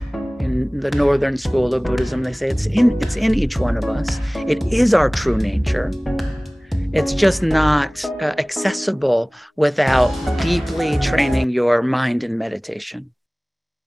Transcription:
0.13 1.02 G#3 medium
0.13 1.02 C#4 medium
0.13 1.02 E4 medium
0.13 1.02 C#5 medium
0.40 kick loud
0.92 finger snap loud
0.92 kick loud
1.45 1.63 G#1 loud
1.45 1.78 G#3 medium
1.45 1.78 D#4 medium
1.45 1.78 F#4 medium
1.45 1.79 B4 loud
1.45 kick loud
1.45 closed hi-hat medium
1.71 closed hi-hat soft
1.85 1.93 G#1 loud
1.85 2.62 G#3 medium
1.85 2.62 D#4 medium
1.85 2.62 F#4 medium
1.85 2.62 B4 loud
1.98 2.15 G#1 medium
1.98 finger snap loud
1.98 kick loud
1.98 closed hi-hat medium
2.24 closed hi-hat soft
2.50 2.68 G#2 loud
2.50 kick loud
2.50 closed hi-hat medium
2.77 3.43 G#3 medium
2.77 3.43 D#4 medium
2.77 3.43 F#4 medium
2.77 3.43 B4 loud
2.77 closed hi-hat soft
2.90 2.99 G#1 medium
3.03 finger snap loud
3.03 kick loud
3.03 closed hi-hat medium
3.29 3.47 E1 medium
3.29 closed hi-hat medium
3.56 3.73 A1 loud
3.56 3.78 A3 medium
3.56 3.78 C#4 medium
3.56 3.78 E4 medium
3.56 3.78 C#5 loud
3.56 kick loud
3.56 closed hi-hat medium
3.82 4.26 A3 medium
3.82 4.26 C#4 medium
3.82 4.26 E4 medium
3.82 4.26 C#5 loud
3.82 closed hi-hat soft
3.95 4.04 A1 loud
4.08 4.26 A1 medium
4.08 finger snap loud
4.08 kick loud
4.08 closed hi-hat medium
4.35 5.23 A3 medium
4.35 5.23 C#4 medium
4.35 5.23 E4 medium
4.35 5.23 C#5 medium
4.35 closed hi-hat soft
4.61 4.78 A2 loud
4.61 kick loud
4.61 closed hi-hat medium
4.87 closed hi-hat soft
5.00 5.09 A1 medium
5.13 finger snap loud
5.13 kick loud
5.13 closed hi-hat medium
5.27 5.36 A1 medium
5.40 5.49 B1 medium
5.40 closed hi-hat medium
5.53 5.62 C#2 medium
5.66 5.84 F#1 loud
5.66 5.99 A#3 medium
5.66 6.00 C#4 medium
5.66 6.00 F#4 medium
5.66 6.00 C#5 loud
5.66 kick loud
5.66 closed hi-hat medium
5.93 closed hi-hat soft
6.06 6.15 F#1 medium
6.06 6.83 A#3 medium
6.06 6.83 C#4 medium
6.06 6.83 F#4 medium
6.06 6.83 C#5 loud
6.19 6.37 F#1 medium
6.19 finger snap loud
6.19 kick loud
6.19 closed hi-hat medium
6.46 closed hi-hat soft
6.72 6.89 F#2 loud
6.72 kick loud
6.72 closed hi-hat medium
6.98 7.51 A#3 medium
6.98 7.51 C#4 medium
6.98 7.51 F#4 medium
6.98 7.51 C#5 loud
6.98 closed hi-hat soft
7.11 7.20 F#1 medium
7.24 finger snap loud
7.24 kick loud
7.24 closed hi-hat medium
7.51 7.68 G#1 loud
7.51 7.95 B3 medium
7.51 7.95 D#4 medium
7.51 7.95 G#4 medium
7.51 7.95 D#5 loud
7.51 closed hi-hat medium
8.04 8.47 B3 medium
8.04 8.47 D#4 medium
8.04 8.48 G#4 medium
8.04 8.48 D#5 loud
8.56 9.44 B3 medium
8.56 9.44 D#4 medium
8.56 9.44 G#4 medium
8.56 9.44 D#5 medium
9.87 10.05 C#2 loud
9.87 11.44 C#3 medium
9.87 11.44 G#3 medium
9.87 10.20 B3 medium
9.87 11.44 B3 medium
9.87 10.21 C#4 medium
9.87 11.44 E4 medium
9.87 10.21 E4 medium
9.87 10.21 G#4 medium
9.87 10.21 C#5 medium
9.87 10.09 G#5 medium
9.87 kick loud
9.87 closed hi-hat medium
9.87 crash loud
9.87 downlifter medium
9.87 shaker medium
10.01 shaker medium
10.14 open hi-hat medium
10.14 shaker medium
10.26 10.36 C#2 loud
10.26 10.93 B3 medium
10.26 10.93 C#4 medium
10.26 10.93 E4 medium
10.26 10.93 G#4 medium
10.26 10.93 C#5 medium
10.26 10.38 F#5 medium
10.26 shaker medium
10.40 10.58 C#2 loud
10.40 10.51 E5 medium
10.40 kick loud
10.40 clap loud
10.40 closed hi-hat medium
10.40 shaker medium
10.54 shaker medium
10.67 open hi-hat medium
10.67 shaker medium
10.79 10.90 F#5 medium
10.79 shaker medium
10.92 11.10 C#3 loud
10.92 11.15 F#5 loud
10.92 kick loud
10.92 closed hi-hat medium
10.92 shaker medium
11.06 11.44 B3 medium
11.06 11.44 C#4 medium
11.06 11.44 E4 medium
11.06 11.44 G#4 medium
11.06 11.44 C#5 medium
11.06 shaker medium
11.19 11.30 G#5 medium
11.19 open hi-hat medium
11.19 shaker medium
11.32 11.41 C#2 medium
11.32 shaker medium

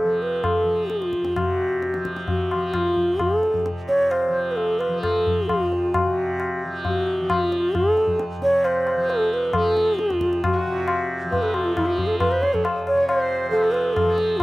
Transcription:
0.00 1.21 F2 soft
0.00 1.35 C3 soft
0.00 0.03 F3 medium
0.00 0.63 F3 soft
0.00 0.24 A4 medium
0.22 0.46 B4 medium
0.44 0.91 A4 medium
0.44 tabla na medium
0.44 tabla ge medium
0.63 1.95 F3 medium
0.90 1.39 F4 medium
0.90 tabla te medium
1.02 tabla te medium
1.13 tabla ke soft
1.22 3.13 F2 soft
1.22 tabla te medium
1.36 3.70 C3 medium
1.36 2.06 F#4 medium
1.36 tabla na medium
1.36 tabla ge medium
1.82 tabla te medium
1.94 2.54 F3 soft
1.94 tabla te medium
2.05 tabla ke medium
2.16 tabla te medium
2.28 2.77 F#4 medium
2.28 tabla tin medium
2.28 tabla ge medium
2.51 4.28 F3 medium
2.51 tabla na medium
2.74 3.23 F4 medium
2.74 tabla na medium
2.74 tabla ge medium
2.96 tabla ge medium
3.13 5.47 F2 medium
3.19 3.67 A4 medium
3.19 tabla na medium
3.19 tabla ge medium
3.43 tabla te medium
3.54 tabla ge medium
3.66 tabla te medium
3.71 6.05 C3 medium
3.88 4.13 C#5 loud
3.88 tabla te medium
4.11 4.53 C5 medium
4.11 tabla na medium
4.28 4.88 F3 soft
4.51 4.58 B4 medium
4.56 4.80 A4 medium
4.56 tabla tin medium
4.79 5.01 B4 medium
4.79 tabla na medium
4.88 6.65 F3 medium
5.02 5.49 A4 medium
5.02 tabla na medium
5.02 tabla ge medium
5.27 tabla ge medium
5.47 7.81 F2 medium
5.47 5.95 F4 medium
5.47 tabla na medium
5.47 tabla ge medium
5.72 tabla te soft
5.94 6.62 F#4 medium
5.94 tabla na medium
5.94 tabla ge medium
6.06 8.38 C3 medium
6.40 tabla na medium
6.65 7.21 F3 medium
6.85 7.31 F#4 medium
6.85 tabla tin medium
6.85 tabla ge medium
7.21 8.96 F3 medium
7.30 7.42 F#4 medium
7.30 tabla na medium
7.30 tabla ge medium
7.42 7.77 F4 medium
7.52 tabla te medium
7.75 8.20 A4 medium
7.75 tabla na medium
7.75 tabla ge medium
7.81 10.09 F2 medium
7.97 tabla te soft
8.08 tabla ge soft
8.19 tabla te medium
8.38 10.65 C3 medium
8.38 tabla te medium
8.43 8.66 C#5 loud
8.64 9.12 C5 medium
8.64 tabla na medium
8.87 tabla na medium
8.96 9.52 F3 medium
9.10 9.35 A4 medium
9.10 tabla tin medium
9.33 9.57 B4 medium
9.52 11.24 F3 medium
9.52 10.01 A4 medium
9.52 tabla na medium
9.52 tabla ge medium
9.77 tabla te medium
9.99 10.44 F4 medium
9.99 tabla te medium
10.09 12.36 F2 medium
10.09 tabla te medium
10.21 tabla ke medium
10.33 tabla te medium
10.44 11.07 F#4 medium
10.44 tabla na loud
10.44 tabla ge medium
10.53 11.16 F#4 medium
10.66 12.94 C3 medium
10.88 tabla na medium
11.24 11.80 F3 medium
11.31 11.44 B4 medium
11.31 tabla tin medium
11.31 tabla ge medium
11.42 11.51 A4 medium
11.42 11.56 B4 medium
11.51 11.66 F#4 medium
11.51 11.55 A4 medium
11.51 11.88 A4 medium
11.51 tabla na medium
11.65 11.75 F4 medium
11.76 11.87 E4 medium
11.76 tabla na medium
11.76 tabla ge medium
11.80 13.49 F3 medium
11.86 11.99 E4 medium
11.86 11.99 F4 medium
11.97 12.22 F4 medium
11.97 12.08 F#4 medium
11.97 tabla ge medium
12.07 12.18 A4 medium
12.19 12.32 A4 medium
12.19 12.33 B4 medium
12.19 tabla na medium
12.19 tabla ge medium
12.30 12.44 B4 medium
12.30 12.43 C5 medium
12.37 14.43 F2 medium
12.42 12.55 C5 medium
12.42 12.55 C#5 loud
12.42 tabla te medium
12.53 12.65 A4 medium
12.53 12.66 C#5 medium
12.53 tabla ge medium
12.65 12.76 A4 medium
12.65 tabla na medium
12.87 13.07 C#5 loud
12.87 tabla na medium
12.94 14.43 C3 medium
12.94 13.22 C#5 medium
13.08 13.49 C5 medium
13.08 tabla na medium
13.21 13.64 C5 medium
13.49 14.05 F3 medium
13.49 13.73 A4 medium
13.53 tabla tin medium
13.63 14.06 A4 medium
13.72 13.95 B4 medium
13.72 tabla na medium
13.94 14.39 A4 medium
13.94 tabla na medium
13.94 tabla ge medium
14.05 14.43 F3 medium
14.05 14.43 A4 medium
14.18 tabla te medium
14.37 14.43 F4 medium

